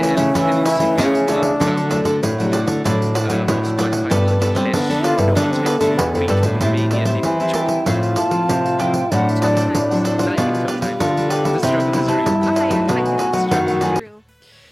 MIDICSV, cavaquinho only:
0, 0, Header, 1, 2, 480
1, 0, Start_track
1, 0, Tempo, 626959
1, 1227, Time_signature, 4, 2, 24, 8
1, 10716, End_track
2, 0, Start_track
2, 0, Title_t, "Cavaquinho"
2, 0, Program_c, 0, 24
2, 16, Note_on_c, 0, 64, 71
2, 24, Note_on_c, 0, 69, 77
2, 30, Note_on_c, 0, 73, 78
2, 33, Note_on_c, 0, 76, 78
2, 118, Note_off_c, 0, 76, 0
2, 127, Note_off_c, 0, 73, 0
2, 127, Note_on_c, 0, 76, 47
2, 133, Note_off_c, 0, 64, 0
2, 136, Note_off_c, 0, 69, 0
2, 137, Note_on_c, 0, 73, 43
2, 145, Note_on_c, 0, 69, 38
2, 249, Note_off_c, 0, 76, 0
2, 253, Note_off_c, 0, 73, 0
2, 257, Note_off_c, 0, 69, 0
2, 261, Note_on_c, 0, 64, 77
2, 267, Note_on_c, 0, 69, 78
2, 274, Note_on_c, 0, 73, 79
2, 280, Note_on_c, 0, 76, 86
2, 486, Note_off_c, 0, 64, 0
2, 490, Note_off_c, 0, 69, 0
2, 493, Note_off_c, 0, 73, 0
2, 495, Note_on_c, 0, 64, 74
2, 496, Note_off_c, 0, 76, 0
2, 499, Note_on_c, 0, 69, 82
2, 502, Note_on_c, 0, 73, 83
2, 505, Note_on_c, 0, 76, 78
2, 571, Note_off_c, 0, 64, 0
2, 573, Note_off_c, 0, 69, 0
2, 575, Note_off_c, 0, 73, 0
2, 576, Note_off_c, 0, 76, 0
2, 604, Note_on_c, 0, 76, 53
2, 614, Note_on_c, 0, 73, 42
2, 622, Note_on_c, 0, 69, 39
2, 846, Note_off_c, 0, 76, 0
2, 851, Note_off_c, 0, 73, 0
2, 855, Note_off_c, 0, 69, 0
2, 869, Note_on_c, 0, 76, 56
2, 879, Note_on_c, 0, 73, 52
2, 887, Note_on_c, 0, 69, 44
2, 972, Note_off_c, 0, 69, 0
2, 973, Note_on_c, 0, 64, 76
2, 977, Note_off_c, 0, 73, 0
2, 979, Note_off_c, 0, 76, 0
2, 981, Note_on_c, 0, 69, 71
2, 986, Note_on_c, 0, 73, 77
2, 992, Note_on_c, 0, 76, 74
2, 1074, Note_off_c, 0, 76, 0
2, 1083, Note_off_c, 0, 73, 0
2, 1083, Note_on_c, 0, 76, 48
2, 1091, Note_off_c, 0, 64, 0
2, 1091, Note_off_c, 0, 69, 0
2, 1093, Note_on_c, 0, 73, 42
2, 1100, Note_on_c, 0, 69, 45
2, 1206, Note_off_c, 0, 76, 0
2, 1210, Note_off_c, 0, 73, 0
2, 1214, Note_off_c, 0, 69, 0
2, 1222, Note_on_c, 0, 62, 78
2, 1228, Note_on_c, 0, 69, 78
2, 1234, Note_on_c, 0, 74, 84
2, 1240, Note_on_c, 0, 78, 80
2, 1443, Note_off_c, 0, 62, 0
2, 1449, Note_off_c, 0, 69, 0
2, 1452, Note_on_c, 0, 62, 50
2, 1454, Note_off_c, 0, 74, 0
2, 1458, Note_on_c, 0, 69, 52
2, 1459, Note_off_c, 0, 78, 0
2, 1463, Note_on_c, 0, 74, 52
2, 1468, Note_on_c, 0, 78, 54
2, 1561, Note_off_c, 0, 62, 0
2, 1564, Note_off_c, 0, 69, 0
2, 1566, Note_off_c, 0, 74, 0
2, 1570, Note_on_c, 0, 62, 70
2, 1571, Note_off_c, 0, 78, 0
2, 1573, Note_on_c, 0, 69, 69
2, 1575, Note_on_c, 0, 74, 68
2, 1581, Note_on_c, 0, 78, 72
2, 1647, Note_off_c, 0, 62, 0
2, 1649, Note_off_c, 0, 69, 0
2, 1650, Note_off_c, 0, 74, 0
2, 1652, Note_off_c, 0, 78, 0
2, 1826, Note_on_c, 0, 78, 52
2, 1837, Note_on_c, 0, 74, 51
2, 1844, Note_on_c, 0, 69, 40
2, 1926, Note_off_c, 0, 69, 0
2, 1928, Note_on_c, 0, 62, 74
2, 1930, Note_off_c, 0, 74, 0
2, 1935, Note_on_c, 0, 69, 75
2, 1936, Note_off_c, 0, 78, 0
2, 1939, Note_on_c, 0, 74, 84
2, 1944, Note_on_c, 0, 78, 86
2, 2030, Note_off_c, 0, 78, 0
2, 2039, Note_on_c, 0, 78, 51
2, 2040, Note_off_c, 0, 74, 0
2, 2047, Note_off_c, 0, 62, 0
2, 2048, Note_off_c, 0, 69, 0
2, 2057, Note_on_c, 0, 69, 41
2, 2163, Note_off_c, 0, 78, 0
2, 2171, Note_off_c, 0, 69, 0
2, 2177, Note_on_c, 0, 62, 74
2, 2186, Note_on_c, 0, 69, 79
2, 2191, Note_on_c, 0, 74, 83
2, 2195, Note_on_c, 0, 78, 82
2, 2402, Note_off_c, 0, 62, 0
2, 2405, Note_off_c, 0, 69, 0
2, 2410, Note_off_c, 0, 74, 0
2, 2411, Note_off_c, 0, 78, 0
2, 2411, Note_on_c, 0, 62, 75
2, 2414, Note_on_c, 0, 69, 72
2, 2419, Note_on_c, 0, 74, 78
2, 2420, Note_on_c, 0, 78, 92
2, 2487, Note_off_c, 0, 62, 0
2, 2488, Note_off_c, 0, 69, 0
2, 2491, Note_off_c, 0, 74, 0
2, 2491, Note_off_c, 0, 78, 0
2, 2516, Note_on_c, 0, 78, 54
2, 2527, Note_on_c, 0, 74, 43
2, 2535, Note_on_c, 0, 69, 44
2, 2760, Note_off_c, 0, 78, 0
2, 2766, Note_off_c, 0, 74, 0
2, 2769, Note_off_c, 0, 69, 0
2, 2782, Note_on_c, 0, 78, 51
2, 2794, Note_on_c, 0, 74, 50
2, 2802, Note_on_c, 0, 69, 47
2, 2887, Note_off_c, 0, 69, 0
2, 2891, Note_off_c, 0, 74, 0
2, 2891, Note_on_c, 0, 62, 64
2, 2893, Note_off_c, 0, 78, 0
2, 2896, Note_on_c, 0, 69, 74
2, 2901, Note_on_c, 0, 74, 73
2, 2907, Note_on_c, 0, 78, 76
2, 2991, Note_off_c, 0, 78, 0
2, 2999, Note_off_c, 0, 74, 0
2, 3000, Note_on_c, 0, 78, 49
2, 3007, Note_off_c, 0, 62, 0
2, 3008, Note_off_c, 0, 69, 0
2, 3008, Note_on_c, 0, 74, 46
2, 3017, Note_on_c, 0, 69, 42
2, 3122, Note_off_c, 0, 78, 0
2, 3126, Note_off_c, 0, 74, 0
2, 3130, Note_off_c, 0, 69, 0
2, 3137, Note_on_c, 0, 67, 81
2, 3145, Note_on_c, 0, 69, 84
2, 3150, Note_on_c, 0, 71, 82
2, 3155, Note_on_c, 0, 74, 94
2, 3357, Note_off_c, 0, 67, 0
2, 3365, Note_off_c, 0, 69, 0
2, 3366, Note_on_c, 0, 67, 55
2, 3369, Note_off_c, 0, 71, 0
2, 3374, Note_on_c, 0, 69, 54
2, 3375, Note_off_c, 0, 74, 0
2, 3378, Note_on_c, 0, 71, 56
2, 3384, Note_on_c, 0, 74, 61
2, 3471, Note_off_c, 0, 67, 0
2, 3473, Note_off_c, 0, 69, 0
2, 3478, Note_off_c, 0, 71, 0
2, 3481, Note_off_c, 0, 74, 0
2, 3481, Note_on_c, 0, 67, 69
2, 3483, Note_on_c, 0, 69, 73
2, 3487, Note_on_c, 0, 71, 83
2, 3490, Note_on_c, 0, 74, 72
2, 3560, Note_off_c, 0, 67, 0
2, 3561, Note_off_c, 0, 69, 0
2, 3564, Note_off_c, 0, 71, 0
2, 3565, Note_off_c, 0, 74, 0
2, 3745, Note_on_c, 0, 74, 47
2, 3757, Note_on_c, 0, 71, 50
2, 3764, Note_on_c, 0, 69, 47
2, 3846, Note_off_c, 0, 69, 0
2, 3849, Note_on_c, 0, 67, 72
2, 3854, Note_off_c, 0, 74, 0
2, 3855, Note_off_c, 0, 71, 0
2, 3855, Note_on_c, 0, 69, 79
2, 3864, Note_on_c, 0, 71, 83
2, 3868, Note_on_c, 0, 74, 85
2, 3947, Note_off_c, 0, 74, 0
2, 3956, Note_off_c, 0, 71, 0
2, 3956, Note_on_c, 0, 74, 48
2, 3964, Note_off_c, 0, 69, 0
2, 3965, Note_off_c, 0, 67, 0
2, 3965, Note_on_c, 0, 71, 46
2, 3973, Note_on_c, 0, 69, 45
2, 4079, Note_off_c, 0, 74, 0
2, 4084, Note_off_c, 0, 71, 0
2, 4088, Note_off_c, 0, 69, 0
2, 4097, Note_on_c, 0, 67, 76
2, 4106, Note_on_c, 0, 69, 80
2, 4110, Note_on_c, 0, 71, 75
2, 4115, Note_on_c, 0, 74, 76
2, 4321, Note_off_c, 0, 67, 0
2, 4326, Note_off_c, 0, 69, 0
2, 4328, Note_off_c, 0, 71, 0
2, 4331, Note_off_c, 0, 74, 0
2, 4331, Note_on_c, 0, 67, 79
2, 4335, Note_on_c, 0, 69, 86
2, 4337, Note_on_c, 0, 71, 76
2, 4340, Note_on_c, 0, 74, 85
2, 4405, Note_off_c, 0, 67, 0
2, 4407, Note_off_c, 0, 69, 0
2, 4408, Note_off_c, 0, 71, 0
2, 4410, Note_off_c, 0, 74, 0
2, 4438, Note_on_c, 0, 74, 52
2, 4450, Note_on_c, 0, 71, 46
2, 4455, Note_on_c, 0, 69, 41
2, 4680, Note_off_c, 0, 74, 0
2, 4685, Note_off_c, 0, 71, 0
2, 4688, Note_off_c, 0, 69, 0
2, 4701, Note_on_c, 0, 74, 52
2, 4713, Note_on_c, 0, 71, 50
2, 4721, Note_on_c, 0, 69, 45
2, 4802, Note_off_c, 0, 69, 0
2, 4806, Note_on_c, 0, 67, 66
2, 4809, Note_off_c, 0, 71, 0
2, 4811, Note_off_c, 0, 74, 0
2, 4811, Note_on_c, 0, 69, 73
2, 4818, Note_on_c, 0, 71, 79
2, 4823, Note_on_c, 0, 74, 83
2, 4909, Note_off_c, 0, 74, 0
2, 4919, Note_on_c, 0, 74, 52
2, 4920, Note_off_c, 0, 71, 0
2, 4924, Note_off_c, 0, 67, 0
2, 4926, Note_off_c, 0, 69, 0
2, 4929, Note_on_c, 0, 71, 40
2, 4936, Note_on_c, 0, 69, 42
2, 5040, Note_off_c, 0, 74, 0
2, 5045, Note_off_c, 0, 71, 0
2, 5049, Note_off_c, 0, 69, 0
2, 5057, Note_on_c, 0, 67, 72
2, 5065, Note_on_c, 0, 72, 70
2, 5068, Note_on_c, 0, 76, 67
2, 5074, Note_on_c, 0, 81, 80
2, 5278, Note_off_c, 0, 67, 0
2, 5283, Note_off_c, 0, 72, 0
2, 5287, Note_on_c, 0, 67, 49
2, 5290, Note_off_c, 0, 76, 0
2, 5292, Note_on_c, 0, 72, 49
2, 5295, Note_off_c, 0, 81, 0
2, 5299, Note_on_c, 0, 76, 50
2, 5304, Note_on_c, 0, 81, 51
2, 5389, Note_off_c, 0, 67, 0
2, 5394, Note_off_c, 0, 72, 0
2, 5398, Note_off_c, 0, 76, 0
2, 5399, Note_on_c, 0, 67, 66
2, 5400, Note_off_c, 0, 81, 0
2, 5403, Note_on_c, 0, 72, 65
2, 5408, Note_on_c, 0, 76, 67
2, 5409, Note_on_c, 0, 81, 63
2, 5479, Note_off_c, 0, 67, 0
2, 5481, Note_off_c, 0, 72, 0
2, 5483, Note_off_c, 0, 76, 0
2, 5484, Note_off_c, 0, 81, 0
2, 5662, Note_on_c, 0, 81, 45
2, 5674, Note_on_c, 0, 76, 43
2, 5682, Note_on_c, 0, 72, 40
2, 5761, Note_off_c, 0, 72, 0
2, 5763, Note_on_c, 0, 67, 64
2, 5768, Note_off_c, 0, 76, 0
2, 5770, Note_on_c, 0, 72, 64
2, 5772, Note_off_c, 0, 81, 0
2, 5778, Note_on_c, 0, 76, 73
2, 5782, Note_on_c, 0, 81, 82
2, 5860, Note_off_c, 0, 81, 0
2, 5870, Note_on_c, 0, 81, 49
2, 5873, Note_off_c, 0, 76, 0
2, 5879, Note_off_c, 0, 72, 0
2, 5882, Note_off_c, 0, 67, 0
2, 5882, Note_on_c, 0, 76, 42
2, 5888, Note_on_c, 0, 72, 40
2, 5995, Note_off_c, 0, 81, 0
2, 6002, Note_off_c, 0, 76, 0
2, 6005, Note_off_c, 0, 72, 0
2, 6016, Note_on_c, 0, 69, 68
2, 6021, Note_on_c, 0, 72, 69
2, 6026, Note_on_c, 0, 77, 70
2, 6237, Note_off_c, 0, 69, 0
2, 6242, Note_off_c, 0, 72, 0
2, 6243, Note_on_c, 0, 64, 70
2, 6246, Note_off_c, 0, 77, 0
2, 6247, Note_on_c, 0, 69, 73
2, 6252, Note_on_c, 0, 72, 74
2, 6255, Note_on_c, 0, 77, 75
2, 6321, Note_off_c, 0, 64, 0
2, 6323, Note_off_c, 0, 69, 0
2, 6325, Note_off_c, 0, 72, 0
2, 6327, Note_off_c, 0, 77, 0
2, 6353, Note_on_c, 0, 77, 54
2, 6364, Note_on_c, 0, 72, 45
2, 6371, Note_on_c, 0, 69, 38
2, 6597, Note_off_c, 0, 77, 0
2, 6603, Note_off_c, 0, 72, 0
2, 6607, Note_off_c, 0, 69, 0
2, 6620, Note_on_c, 0, 77, 47
2, 6630, Note_on_c, 0, 72, 46
2, 6638, Note_on_c, 0, 69, 39
2, 6723, Note_off_c, 0, 69, 0
2, 6727, Note_on_c, 0, 64, 72
2, 6730, Note_off_c, 0, 72, 0
2, 6731, Note_off_c, 0, 77, 0
2, 6733, Note_on_c, 0, 69, 67
2, 6739, Note_on_c, 0, 72, 77
2, 6746, Note_on_c, 0, 77, 76
2, 6830, Note_off_c, 0, 77, 0
2, 6839, Note_off_c, 0, 72, 0
2, 6840, Note_on_c, 0, 77, 45
2, 6845, Note_off_c, 0, 64, 0
2, 6847, Note_off_c, 0, 69, 0
2, 6848, Note_on_c, 0, 72, 44
2, 6856, Note_on_c, 0, 69, 41
2, 6961, Note_off_c, 0, 77, 0
2, 6965, Note_off_c, 0, 72, 0
2, 6969, Note_off_c, 0, 69, 0
2, 6976, Note_on_c, 0, 62, 65
2, 6982, Note_on_c, 0, 69, 70
2, 6987, Note_on_c, 0, 72, 76
2, 6993, Note_on_c, 0, 78, 83
2, 7197, Note_off_c, 0, 62, 0
2, 7205, Note_off_c, 0, 69, 0
2, 7206, Note_on_c, 0, 62, 50
2, 7210, Note_off_c, 0, 72, 0
2, 7214, Note_on_c, 0, 69, 54
2, 7215, Note_off_c, 0, 78, 0
2, 7219, Note_on_c, 0, 72, 52
2, 7224, Note_on_c, 0, 78, 55
2, 7312, Note_off_c, 0, 62, 0
2, 7315, Note_off_c, 0, 69, 0
2, 7318, Note_off_c, 0, 72, 0
2, 7321, Note_on_c, 0, 62, 65
2, 7323, Note_off_c, 0, 78, 0
2, 7324, Note_on_c, 0, 69, 61
2, 7327, Note_on_c, 0, 72, 63
2, 7332, Note_on_c, 0, 78, 72
2, 7400, Note_off_c, 0, 62, 0
2, 7402, Note_off_c, 0, 69, 0
2, 7404, Note_off_c, 0, 72, 0
2, 7406, Note_off_c, 0, 78, 0
2, 7583, Note_on_c, 0, 78, 49
2, 7594, Note_on_c, 0, 72, 41
2, 7602, Note_on_c, 0, 69, 39
2, 7686, Note_off_c, 0, 69, 0
2, 7689, Note_on_c, 0, 62, 60
2, 7691, Note_off_c, 0, 72, 0
2, 7693, Note_off_c, 0, 78, 0
2, 7696, Note_on_c, 0, 69, 67
2, 7700, Note_on_c, 0, 72, 70
2, 7705, Note_on_c, 0, 78, 73
2, 7787, Note_off_c, 0, 78, 0
2, 7796, Note_on_c, 0, 78, 49
2, 7798, Note_off_c, 0, 72, 0
2, 7805, Note_off_c, 0, 69, 0
2, 7806, Note_off_c, 0, 62, 0
2, 7807, Note_on_c, 0, 72, 44
2, 7814, Note_on_c, 0, 69, 35
2, 7920, Note_off_c, 0, 78, 0
2, 7925, Note_off_c, 0, 72, 0
2, 7929, Note_off_c, 0, 69, 0
2, 7941, Note_on_c, 0, 62, 67
2, 7946, Note_on_c, 0, 67, 74
2, 7953, Note_on_c, 0, 71, 68
2, 7958, Note_on_c, 0, 77, 79
2, 8165, Note_off_c, 0, 62, 0
2, 8168, Note_off_c, 0, 67, 0
2, 8172, Note_off_c, 0, 71, 0
2, 8173, Note_off_c, 0, 77, 0
2, 8174, Note_on_c, 0, 62, 70
2, 8177, Note_on_c, 0, 67, 70
2, 8181, Note_on_c, 0, 71, 74
2, 8182, Note_on_c, 0, 77, 79
2, 8248, Note_off_c, 0, 62, 0
2, 8249, Note_off_c, 0, 67, 0
2, 8251, Note_off_c, 0, 71, 0
2, 8251, Note_off_c, 0, 77, 0
2, 8282, Note_on_c, 0, 77, 46
2, 8292, Note_on_c, 0, 71, 43
2, 8300, Note_on_c, 0, 67, 43
2, 8523, Note_off_c, 0, 77, 0
2, 8528, Note_off_c, 0, 71, 0
2, 8532, Note_off_c, 0, 67, 0
2, 8549, Note_on_c, 0, 77, 48
2, 8560, Note_on_c, 0, 71, 48
2, 8567, Note_on_c, 0, 67, 40
2, 8649, Note_off_c, 0, 67, 0
2, 8653, Note_on_c, 0, 62, 67
2, 8657, Note_off_c, 0, 71, 0
2, 8657, Note_off_c, 0, 77, 0
2, 8658, Note_on_c, 0, 67, 64
2, 8666, Note_on_c, 0, 71, 71
2, 8670, Note_on_c, 0, 77, 77
2, 8751, Note_off_c, 0, 77, 0
2, 8760, Note_on_c, 0, 77, 46
2, 8763, Note_off_c, 0, 71, 0
2, 8768, Note_off_c, 0, 62, 0
2, 8769, Note_off_c, 0, 67, 0
2, 8772, Note_on_c, 0, 71, 46
2, 8778, Note_on_c, 0, 67, 34
2, 8883, Note_off_c, 0, 77, 0
2, 8888, Note_off_c, 0, 71, 0
2, 8891, Note_off_c, 0, 67, 0
2, 8898, Note_on_c, 0, 64, 70
2, 8904, Note_on_c, 0, 72, 78
2, 8908, Note_on_c, 0, 71, 76
2, 8917, Note_on_c, 0, 79, 78
2, 9119, Note_off_c, 0, 64, 0
2, 9124, Note_off_c, 0, 72, 0
2, 9128, Note_on_c, 0, 64, 44
2, 9131, Note_off_c, 0, 71, 0
2, 9133, Note_on_c, 0, 72, 47
2, 9135, Note_off_c, 0, 79, 0
2, 9140, Note_on_c, 0, 71, 51
2, 9144, Note_on_c, 0, 79, 55
2, 9231, Note_off_c, 0, 64, 0
2, 9236, Note_off_c, 0, 72, 0
2, 9238, Note_off_c, 0, 71, 0
2, 9241, Note_off_c, 0, 79, 0
2, 9241, Note_on_c, 0, 64, 68
2, 9245, Note_on_c, 0, 72, 68
2, 9248, Note_on_c, 0, 71, 72
2, 9250, Note_on_c, 0, 79, 70
2, 9322, Note_off_c, 0, 64, 0
2, 9324, Note_off_c, 0, 72, 0
2, 9325, Note_off_c, 0, 71, 0
2, 9326, Note_off_c, 0, 79, 0
2, 9502, Note_on_c, 0, 79, 48
2, 9510, Note_on_c, 0, 71, 41
2, 9519, Note_on_c, 0, 72, 38
2, 9605, Note_off_c, 0, 72, 0
2, 9608, Note_on_c, 0, 64, 70
2, 9611, Note_off_c, 0, 71, 0
2, 9614, Note_off_c, 0, 79, 0
2, 9614, Note_on_c, 0, 72, 73
2, 9620, Note_on_c, 0, 71, 73
2, 9625, Note_on_c, 0, 79, 67
2, 9708, Note_off_c, 0, 79, 0
2, 9717, Note_on_c, 0, 79, 49
2, 9719, Note_off_c, 0, 71, 0
2, 9726, Note_off_c, 0, 72, 0
2, 9727, Note_off_c, 0, 64, 0
2, 9728, Note_on_c, 0, 71, 41
2, 9736, Note_on_c, 0, 72, 41
2, 9842, Note_off_c, 0, 79, 0
2, 9847, Note_off_c, 0, 71, 0
2, 9851, Note_off_c, 0, 72, 0
2, 9856, Note_on_c, 0, 63, 65
2, 9864, Note_on_c, 0, 69, 69
2, 9870, Note_on_c, 0, 71, 68
2, 9875, Note_on_c, 0, 75, 80
2, 10078, Note_off_c, 0, 63, 0
2, 10082, Note_off_c, 0, 69, 0
2, 10086, Note_off_c, 0, 71, 0
2, 10087, Note_on_c, 0, 63, 64
2, 10088, Note_off_c, 0, 75, 0
2, 10091, Note_on_c, 0, 69, 73
2, 10096, Note_on_c, 0, 71, 70
2, 10097, Note_on_c, 0, 75, 78
2, 10165, Note_off_c, 0, 63, 0
2, 10167, Note_off_c, 0, 69, 0
2, 10170, Note_off_c, 0, 71, 0
2, 10170, Note_off_c, 0, 75, 0
2, 10200, Note_on_c, 0, 75, 50
2, 10210, Note_on_c, 0, 71, 45
2, 10218, Note_on_c, 0, 69, 38
2, 10443, Note_off_c, 0, 75, 0
2, 10449, Note_off_c, 0, 71, 0
2, 10453, Note_off_c, 0, 69, 0
2, 10463, Note_on_c, 0, 75, 48
2, 10472, Note_on_c, 0, 71, 43
2, 10480, Note_on_c, 0, 69, 43
2, 10568, Note_off_c, 0, 69, 0
2, 10571, Note_on_c, 0, 63, 63
2, 10573, Note_off_c, 0, 71, 0
2, 10575, Note_off_c, 0, 75, 0
2, 10577, Note_on_c, 0, 69, 71
2, 10582, Note_on_c, 0, 71, 68
2, 10588, Note_on_c, 0, 75, 72
2, 10671, Note_off_c, 0, 75, 0
2, 10680, Note_on_c, 0, 75, 44
2, 10682, Note_off_c, 0, 71, 0
2, 10689, Note_off_c, 0, 63, 0
2, 10689, Note_off_c, 0, 69, 0
2, 10691, Note_on_c, 0, 71, 44
2, 10716, Note_off_c, 0, 71, 0
2, 10716, Note_off_c, 0, 75, 0
2, 10716, End_track
0, 0, End_of_file